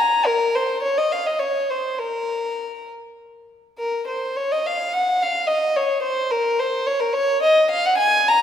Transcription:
0.00 A#5
0.26 A#4
0.55 C5
0.82 C#5
0.98 D#5
1.12 F5
1.26 D#5
1.39 C#5
1.70 C5
1.99 A#4
3.78 A#4
4.08 C5
4.36 C#5
4.52 D#5
4.66 F5
4.93 F#5
5.22 F5
5.47 D#5
5.76 C#5
6.03 C5
6.30 A#4
6.59 C5
6.87 C#5
7.00 A#4
7.13 C#5
7.43 D#5
7.71 F5
7.85 F#5
7.98 G#5
8.28 A#5

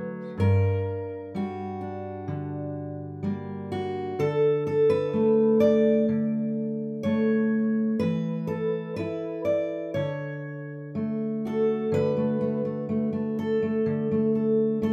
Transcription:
Already playing: D3 F#3 A3 B4
0.38 G2 A#4
1.35 G3 F#4
1.81 D4
2.28 D3
3.23 G3 A#3
3.72 F#4
4.19 D3 A4
4.67 A4
4.90 B4
5.13 A3
5.60 D5
6.09 D3
7.03 A3 C#5
7.99 E3 B4
8.47 A4
8.96 E4 B4
9.45 D5
9.94 D3 C#5
10.95 A3
11.45 F#4 A4
11.92 D3 B4
12.17 A3
12.41 A3
12.65 A3
12.89 A3
13.13 A3
13.39 A4
13.62 A3
13.86 D3
14.11 A3
14.35 A4
14.82 A3 A4

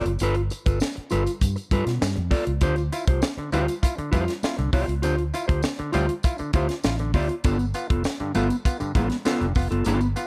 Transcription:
Already playing: F4
0.05 F#1, muted clean electric guitar stroke, closed hi-hat
0.19 G1 F4, closed hi-hat, tambourine, muted conga
0.23 A4 B4
0.35 muted clean electric guitar stroke, closed hi-hat
0.50 muted clean electric guitar stroke, closed hi-hat, tambourine
0.66 G1 F4 A4 B4, kick, closed hi-hat, tambourine
0.80 muted clean electric guitar stroke, snare, tambourine, high conga
0.96 muted clean electric guitar stroke, muted fingered electric bass stroke, closed hi-hat
1.10 G1 F4 A4 B4, closed hi-hat, tambourine, low conga
1.26 muted clean electric guitar stroke, closed hi-hat, tambourine
1.41 G2, kick, closed hi-hat, tambourine, muted conga
1.56 muted clean electric guitar stroke, closed hi-hat, tambourine
1.71 G2 F4 A4 B4, kick, closed hi-hat, tambourine, muted conga, low conga
1.86 B2, muted clean electric guitar stroke, snare, closed hi-hat
2.01 G2, muted clean electric guitar stroke, snare, tambourine, high conga
2.16 F2, muted clean electric guitar stroke, closed hi-hat
2.31 F4 A4 D5, kick, open hi-hat, tambourine, high conga
2.47 C#2, muted clean electric guitar stroke, closed hi-hat
2.61 D2 D3 F4 G4 C5, kick, closed hi-hat, tambourine, muted conga
2.76 muted clean electric guitar stroke, closed hi-hat, tambourine
2.92 E4 F4, muted clean electric guitar stroke, closed hi-hat, tambourine
3.08 C2 F4 G4 C5, kick, closed hi-hat
3.22 E4 F4, muted clean electric guitar stroke, snare, tambourine, high conga
3.37 D3, muted fingered electric bass stroke, muted clean electric guitar stroke, closed hi-hat
3.52 D2 G3 C4 E4 F4 G4 C5, closed hi-hat, tambourine, low conga
3.68 muted clean electric guitar stroke, closed hi-hat, tambourine
3.83 E4 F4, kick, closed hi-hat, tambourine, muted conga
3.97 D3, muted clean electric guitar stroke, muted fingered electric bass stroke, closed hi-hat
4.12 F2 E4 F4 G4 C5, kick, closed hi-hat, tambourine, muted conga, low conga
4.27 muted clean electric guitar stroke, snare, closed hi-hat
4.43 E4 F4, snare, tambourine, high conga
4.57 C2 D3, muted clean electric guitar stroke, closed hi-hat
4.73 C2 E4 F4 G4 D5, kick, open hi-hat, tambourine, high conga
4.87 C#2, muted clean electric guitar stroke, closed hi-hat
5.02 D2 D3 F4 G4 C5, closed hi-hat, tambourine, muted conga
5.18 muted clean electric guitar stroke, closed hi-hat
5.34 E4 F4, muted clean electric guitar stroke, closed hi-hat, tambourine
5.48 D2 F4 G4 C5, kick, closed hi-hat
5.63 E4 F4, muted clean electric guitar stroke, snare, tambourine, high conga
5.79 D3, muted clean electric guitar stroke, muted fingered electric bass stroke, closed hi-hat
5.92 D2 G3 C4 E4 F4 G4 C5, closed hi-hat, tambourine, low conga
6.09 muted clean electric guitar stroke, closed hi-hat
6.23 E4 F4, kick, closed hi-hat, tambourine
6.38 D3, muted clean electric guitar stroke, muted fingered electric bass stroke, closed hi-hat, tambourine
6.53 D2 E4 F4 G4 C5, kick, closed hi-hat, tambourine, muted conga
6.69 muted clean electric guitar stroke, snare, closed hi-hat
6.84 A1 E4 F4, muted clean electric guitar stroke, snare, tambourine, high conga
6.99 D3, muted clean electric guitar stroke, closed hi-hat
7.14 D2 E4 F4 G4 D5, kick, open hi-hat, tambourine, high conga
7.29 muted clean electric guitar stroke, closed hi-hat
7.44 G1 G2 D3 B3 F4 A4, kick, closed hi-hat, tambourine, muted conga
7.59 muted clean electric guitar stroke, closed hi-hat, tambourine
7.74 B3 F4, muted clean electric guitar stroke, closed hi-hat, tambourine
7.90 F1 B3 F4 A4, kick, closed hi-hat
8.04 B3 F4, snare, tambourine, high conga
8.20 G2 D3, muted fingered electric bass stroke, muted clean electric guitar stroke, closed hi-hat
8.35 G1 A3 B3 F4 A4, closed hi-hat, tambourine, low conga
8.50 muted clean electric guitar stroke, closed hi-hat, tambourine
8.65 B3 F4, kick, closed hi-hat, tambourine, muted conga
8.80 G2 D3, muted clean electric guitar stroke, muted fingered electric bass stroke, closed hi-hat, tambourine
8.95 A1 B3 F4 A4, kick, closed hi-hat, tambourine, muted conga, low conga
9.10 muted clean electric guitar stroke, snare, closed hi-hat
9.25 B3 F4 A4, snare, tambourine, high conga
9.41 F1 G2 D3, closed hi-hat
9.55 F1 B3 F4, muted clean electric guitar stroke, kick, open hi-hat, tambourine, high conga
9.71 F#1 B3 F4 A4, closed hi-hat
9.85 G1 G2 D3 B3 F4 A4, closed hi-hat, tambourine, muted conga
10.01 muted clean electric guitar stroke, closed hi-hat, tambourine
10.16 B3 F4, muted clean electric guitar stroke, closed hi-hat, tambourine

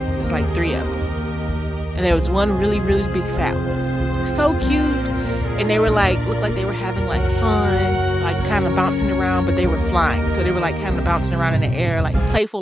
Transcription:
Already playing: D#2 C4 G4 A#4 C5 D#5
0.07 taiko low
0.22 A#3 A#4, taiko
0.39 G#4, taiko low
0.44 G#3 G#4
0.64 C4 C5
0.86 A#3 A#4, taiko
1.02 taiko low
1.48 taiko
1.95 taiko low
2.10 F1 F2 G#3 F4 G#4 C5, taiko
2.58 taiko low
2.74 taiko
2.89 taiko low
3.37 C4 C5, taiko
3.52 taiko low
3.99 taiko
4.46 taiko low
4.61 A#1 A#2 C4 A#4 C5 D5, taiko
5.09 taiko low
5.24 A#3 A#4, taiko
5.40 taiko low
5.45 G#3 G#4
5.66 D#4 D#5
5.87 D4 D5, taiko
6.02 taiko low
6.49 taiko
6.97 taiko low
7.12 F#1 F#2 F#4 C#5 F#5, taiko
7.59 taiko low
7.75 taiko
7.91 taiko low
8.38 C#4 C#5, taiko
8.54 taiko low
9.01 taiko
9.48 taiko low
9.63 D#2 A#3 G4 A#4 D#5, taiko, reverse cymbal
10.11 taiko low
10.26 taiko
10.42 taiko low
10.89 C2 C4 C5 E5, taiko
11.05 taiko low
11.11 C3
11.18 C3
11.26 C3
11.33 C3
11.41 C3
11.48 C3, taiko low-mid
11.56 C3
11.63 C3
11.67 taiko low-mid
11.71 C3
11.79 C3
11.83 C3, taiko low-mid
11.94 C3
11.99 C3, taiko low
12.13 F2 C3 G#3 F4 G#4 C5 F5 G#5, concert bass drum, taiko, crash, impact
12.30 F2 G4 E5

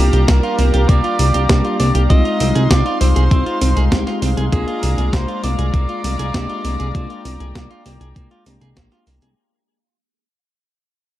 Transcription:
Already playing: G3 A#3 D4 F4 G4 D5 F5 A#5
0.00 C2
0.13 C2 G4, closed hi-hat
0.28 C2 A#3 A#4, kick, snare, closed hi-hat
0.43 F4, closed hi-hat
0.59 C2 A#3, open hi-hat
0.74 C2 G4, closed hi-hat
0.89 C2 A#3 D5, kick, closed hi-hat
1.04 F4, closed hi-hat
1.19 C2 A#3, open hi-hat
1.34 C2 G4, closed hi-hat
1.49 C2 G3 A#3 D4 G4, kick, snare, closed hi-hat
1.65 F4, closed hi-hat
1.79 C2 A#3 D5, open hi-hat
1.95 C2 G4, closed hi-hat
2.10 C2 G#3 C4 D#4 F4 D#5 C6, kick, closed hi-hat
2.25 F4, closed hi-hat
2.40 C2 C4, open hi-hat
2.55 C2 G#4, closed hi-hat
2.70 C2 C4 D5, kick, snare, closed hi-hat
2.86 F4, closed hi-hat
3.01 C2 C4 C5, open hi-hat
3.16 C2 G#4, closed hi-hat
3.31 C2 C4, kick, closed hi-hat
3.46 F4, closed hi-hat
3.61 C2 C4, open hi-hat
3.77 C2 G#4, closed hi-hat
3.92 C2 G#3 C4 D#4 G4, kick, snare, closed hi-hat
4.07 F4, snare, closed hi-hat
4.22 C2 C4, open hi-hat
4.37 C2 G#4, closed hi-hat
4.52 C2 G#3 A#3 D4 F4 G#4 D5 F5 A#5, kick, closed hi-hat
4.68 F4, closed hi-hat
4.83 C2 A#3, open hi-hat
4.98 C2 G#4, closed hi-hat
5.13 C2 A#3 C5, kick, snare, closed hi-hat
5.28 F4, closed hi-hat
5.43 C2 A#3 D5, open hi-hat
5.59 C2 G#4, closed hi-hat
5.74 C2 A#3, kick, closed hi-hat
5.89 F4, closed hi-hat
6.04 C2 A#3, open hi-hat
6.19 C2 G#4, closed hi-hat
6.34 C2 G#3 A#3 D4 G4, kick, snare, closed hi-hat
6.49 F4, closed hi-hat
6.65 C2 A#3, open hi-hat
6.80 C2 G#4, closed hi-hat
6.95 C2 G#3 A#3 D4 F4 G5, kick, closed hi-hat
7.10 F4, closed hi-hat
7.25 C2 A#3, open hi-hat
7.40 C2 G#4, closed hi-hat
7.55 C2 A#3, kick, snare, closed hi-hat
7.70 F4, closed hi-hat
7.86 C2 A#3, open hi-hat
8.01 C2 G#4, closed hi-hat
8.16 C2 A#3, kick, closed hi-hat
8.31 F4, closed hi-hat
8.46 C2 G#3 A#3 D4 G4, open hi-hat
8.61 C2 G#4, closed hi-hat
8.77 A#1 A#3, kick, snare, closed hi-hat
8.92 F4, snare, closed hi-hat
9.07 C2 A#3, open hi-hat
9.22 C2 G#4, closed hi-hat

